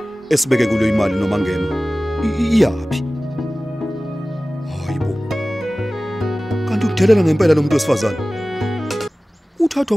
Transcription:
Already playing: analog synth pad G#3 B3 F#4 G#4, alto saxophone G#4
0.50 analog synth pad D#2 D#3 F#4 C#5, synth pluck C#4 D#4 F#4 A#4, alto saxophone C#5
0.98 synth pluck C#4 D#4 F#4 A#4
1.11 alto saxophone A#4
1.40 synth pluck C#4 D#4 F#4 A#4
1.70 synth pluck C#4 D#4 F#4 A#4, alto saxophone G#4
2.18 synth pluck C#4 D#4 F#4 A#4
2.60 synth pluck C#4 D#4 F#4 A#4
2.90 synth pluck C#3 B3 D#4 E4 G#4, analog synth pad C#3 E3 B3 D#5
3.38 synth pluck C#3 B3 D#4 E4 G#4
3.80 synth pluck C#3 B3 D#4 E4 G#4
4.88 synth pluck C#3 B3 D#4 E4 G#4
5.00 synth pluck G#2 B3 D#4 F#4 A#4, analog synth pad G#2 F#3 A#5
5.30 synth pluck G#2 B3 D#4 F#4 A#4, alto saxophone C#5, nylon-string guitar D#5
5.61 nylon-string guitar B4, alto saxophone B4
5.78 synth pluck G#2 B3 D#4 F#4 A#4
5.91 alto saxophone G#4
6.20 synth pluck G#2 B3 D#4 F#4 A#4, alto saxophone F#4, nylon-string guitar G#4
6.39 alto saxophone F#4
6.50 synth pluck G#2 B3 D#4 F#4 A#4, nylon-string guitar F#4
6.81 nylon-string guitar G#4
6.98 synth pluck G#2 B3 D#4 F#4 A#4
7.10 nylon-string guitar G#4
7.40 synth pluck G#2 B3 D#4 F#4 A#4, analog synth pad G#4
7.70 synth pluck G#2 B3 D#4 F#4 A#4, alto saxophone C#5, nylon-string guitar D#5
8.01 nylon-string guitar B4, alto saxophone B4
8.18 synth pluck G#2 B3 D#4 F#4 A#4, alto saxophone G#4
8.31 alto saxophone F#4
8.60 synth pluck G#2 B3 D#4 F#4 A#4, nylon-string guitar G#4
8.78 alto saxophone D#4
8.90 alto saxophone G#4, nylon-string guitar B4, snare
9.01 snare

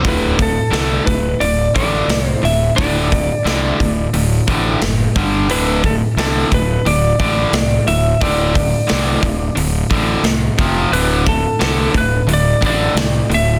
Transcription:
0.03 fingered electric bass D1, distorted electric guitar D2 A2 D3, kick, open hi-hat
0.08 lead electric guitar B4
0.39 distorted electric guitar D2 A2, lead electric guitar A4, kick, open hi-hat
0.71 fingered electric bass C2, distorted electric guitar D2 A2 D3, lead electric guitar A4, snare, open hi-hat
1.04 fingered electric bass D1, distorted electric guitar D2 A2, lead electric guitar B4, kick, open hi-hat
1.40 fingered electric bass D1, distorted electric guitar D2 A2, lead electric guitar D5, open hi-hat
1.74 fingered electric bass A1, distorted electric guitar D2 A2 D3, lead electric guitar D5, kick, open hi-hat
2.08 fingered electric bass C2, distorted electric guitar D2 A2, snare, open hi-hat
2.28 lead electric guitar C5
2.43 fingered electric bass D1, distorted electric guitar D2 A2, lead electric guitar E5, open hi-hat
2.76 fingered electric bass D1, distorted electric guitar D2 A2 D3, lead electric guitar D5, kick, open hi-hat
3.11 distorted electric guitar D2 A2, kick, open hi-hat
3.45 fingered electric bass C2, distorted electric guitar D2 A2 D3, snare, open hi-hat
3.79 fingered electric bass D1, distorted electric guitar D2 A2, kick, open hi-hat
4.13 fingered electric bass D1, distorted electric guitar D2 A2, open hi-hat
4.47 fingered electric bass A1, distorted electric guitar D2 A2 D3, kick, open hi-hat
4.81 fingered electric bass F#1, distorted electric guitar D2 A2, snare, open hi-hat
5.16 fingered electric bass G1, distorted electric guitar G2 D3 G3, kick, open hi-hat
5.49 fingered electric bass D1, distorted electric guitar D2 A2 D3, lead electric guitar B4, open hi-hat
5.84 distorted electric guitar D2 A2, lead electric guitar A4, kick, open hi-hat
6.17 fingered electric bass C2, distorted electric guitar D2 A2 D3, lead electric guitar A4, snare, open hi-hat
6.52 fingered electric bass D1, distorted electric guitar D2 A2, lead electric guitar B4, kick, open hi-hat
6.86 fingered electric bass D1, distorted electric guitar D2 A2, lead electric guitar D5, open hi-hat
7.19 fingered electric bass A1, distorted electric guitar D2 A2 D3, lead electric guitar D5, kick, open hi-hat
7.52 fingered electric bass C2, distorted electric guitar D2 A2, snare, open hi-hat
7.87 fingered electric bass D1, distorted electric guitar D2 A2, lead electric guitar E5, open hi-hat
8.21 fingered electric bass D1, distorted electric guitar D2 A2 D3, lead electric guitar D5, kick, open hi-hat
8.55 distorted electric guitar D2 A2, kick, open hi-hat
8.87 distorted electric guitar D2 A2 D3, snare, open hi-hat
8.91 fingered electric bass C2
9.23 fingered electric bass D1, distorted electric guitar D2 A2, kick, open hi-hat
9.55 fingered electric bass D1, distorted electric guitar D2 A2, open hi-hat
9.90 fingered electric bass A1, distorted electric guitar D2 A2 D3, kick, open hi-hat
10.23 fingered electric bass C2, distorted electric guitar D2 A2, snare, open hi-hat
10.58 fingered electric bass F1, distorted electric guitar F2 C3 F3, kick, open hi-hat
10.91 fingered electric bass D1, distorted electric guitar D2 A2 D3, lead electric guitar B4, open hi-hat
11.25 distorted electric guitar D2 A2, lead electric guitar A4, kick, open hi-hat
11.60 fingered electric bass C2, distorted electric guitar D2 A2 D3, lead electric guitar A4, snare, open hi-hat
11.94 fingered electric bass D1, distorted electric guitar D2 A2, lead electric guitar B4, kick, open hi-hat
12.27 fingered electric bass D1, distorted electric guitar D2 A2, open hi-hat
12.33 lead electric guitar D5
12.62 fingered electric bass A1, distorted electric guitar D2 A2 D3, lead electric guitar D5, kick, open hi-hat
12.95 fingered electric bass C2, distorted electric guitar D2 A2, snare, open hi-hat
13.29 fingered electric bass D1, distorted electric guitar D2 A2, open hi-hat
13.34 lead electric guitar E5

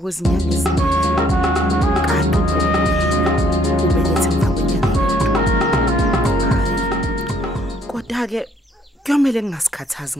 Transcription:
0.25 sub bass D#2, string machine D#3 F#3 G#3 C#4 F5, tine electric piano F#3 G#3 C#4 F4, kick, low conga, shaker
0.39 shaker
0.51 low conga, shaker
0.66 cross-stick, shaker
0.77 muted trumpet C#5, kick, high bongo, shaker
0.92 shaker
1.03 tine electric piano F#3 G#3 C#4 F4, low bongo, shaker
1.17 tine electric piano F#3 G#3 C#4 F4, muted trumpet A#4, cross-stick, shaker
1.29 muted trumpet F#4, kick, low conga, shaker
1.44 cross-stick, shaker
1.55 tine electric piano F#3 G#3 C#4 G#4, cross-stick, shaker
1.70 muted trumpet F#4, low bongo, shaker
1.82 muted trumpet G#4, kick, high bongo, shaker
1.96 tine electric piano F#3 G#3 C#4 F4, cross-stick, shaker
2.08 muted trumpet A#4, shaker
2.22 shaker
2.33 tine electric piano F#3 G#3 C#4 F4, string machine F4, muted trumpet D#5, kick, low conga, shaker
2.48 shaker
2.60 low conga, shaker
2.74 cross-stick, shaker
2.86 kick, high bongo, shaker
3.00 shaker
3.12 tine electric piano F#3 G#3 C#4 F4, low bongo, shaker
3.26 tine electric piano F#3 G#3 C#4 F4, cross-stick, shaker
3.38 kick, low conga, shaker
3.52 shaker
3.64 tine electric piano F#3 G#3 C#4 F4, shaker
3.79 low bongo, shaker
3.90 kick, high bongo, shaker
4.04 tine electric piano F#3 G#3 C#4 F4, shaker
4.16 cross-stick, shaker
4.31 shaker
4.42 log drum bass F1, string machine C#3 F3 A#3 F4, tine electric piano G#3 A#3 C#4 D#4, kick, low conga, shaker
4.50 tine electric piano F4
4.57 shaker
4.68 low conga, shaker
4.83 log drum bass F1, cross-stick, shaker
4.94 muted trumpet C#5, kick, high bongo, shaker
5.09 shaker
5.20 log drum bass G#1, tine electric piano G#3 A#3 C#4 D#4, low bongo, shaker
5.35 tine electric piano G#3 A#3 C#4 F4, muted trumpet A#4, cross-stick, shaker
5.47 kick, low conga, shaker
5.61 cross-stick, shaker
5.73 log drum bass A#1, tine electric piano G#3 A#3 C#4 G#4, cross-stick, shaker
5.87 muted trumpet F4, low bongo, shaker
5.99 kick, high bongo, shaker
6.13 log drum bass A#1, tine electric piano G#3 A#3 C#4 G#4, cross-stick, shaker
6.25 log drum bass F#1, string machine F#3, tine electric piano G#3 A#3 C#4 F4, muted trumpet A#4, shaker
6.40 shaker
6.51 log drum bass F#1, kick, low conga, shaker
6.66 shaker
6.77 low conga, shaker
6.92 cross-stick, shaker
7.03 kick, high bongo, shaker
7.18 shaker
7.29 log drum bass F1, tine electric piano G#3 A#3 C#4 G#4, low bongo, shaker
7.43 tine electric piano G#3 A#3 C#4 F4, cross-stick
7.56 log drum bass F#1, kick, low conga, shaker
7.70 shaker
7.81 tine electric piano G#3 A#3 C#4 G#4, shaker
7.96 log drum bass A#1, low bongo, shaker
8.08 kick, high bongo, shaker
8.22 tine electric piano G#3 A#3 C#4 D#4, shaker
8.34 log drum bass G#1, cross-stick, open hi-hat, shaker
8.48 shaker

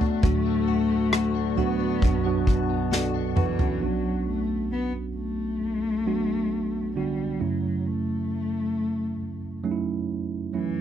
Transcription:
Already playing: tine electric piano B2 F#3 A3 B3 D4 F#4, woodwind section B2 F#3 A3 D4, clean electric guitar B2 A3 F#4, cello A3
0.01 clean electric guitar D4, floor tom
0.23 tine electric piano D2 A2 F#3 A3 D4 F#4, woodwind section D2 D3 F#4, clean electric guitar D3, kick, floor tom
0.46 clean electric guitar A3
0.68 clean electric guitar F#4
0.90 clean electric guitar A3
1.13 clean electric guitar F#4, cross-stick
1.35 clean electric guitar D4
1.57 tine electric piano F#3 A3 D4 F#4, cello B3, clean electric guitar F#4, floor tom
1.79 clean electric guitar D4
2.02 tine electric piano B1 F#2 F#3 B3 D4 F#4, clean electric guitar B2, woodwind section B2 B3 D4, kick, floor tom
2.24 tine electric piano F#3 B3 D4 F#4, clean electric guitar B3
2.47 clean electric guitar F#4, kick
2.69 clean electric guitar B3
2.92 clean electric guitar F#4, tine electric piano A4 D5, snare
3.14 clean electric guitar D4
3.36 cello E3, clean electric guitar F#4, tine electric piano F#4 B4, mid tom
3.59 tine electric piano C#4 F#4, clean electric guitar D4, floor tom
3.82 tine electric piano B1 F#3 B3 D4 F#4, cello F#3
4.26 cello A3
4.72 cello B3
5.16 cello A3
6.06 tine electric piano F#3 B3 D4 F#4
6.96 tine electric piano D3 B3 D4 F#4, cello G3
7.40 tine electric piano F#2 C#3 F#3 A3 C#4 E4, cello F#3
7.86 cello A3
9.64 tine electric piano F#3 A3 C#4 D#4
9.71 tine electric piano E4
10.53 cello E3, tine electric piano F#3 A3 C#4 E4

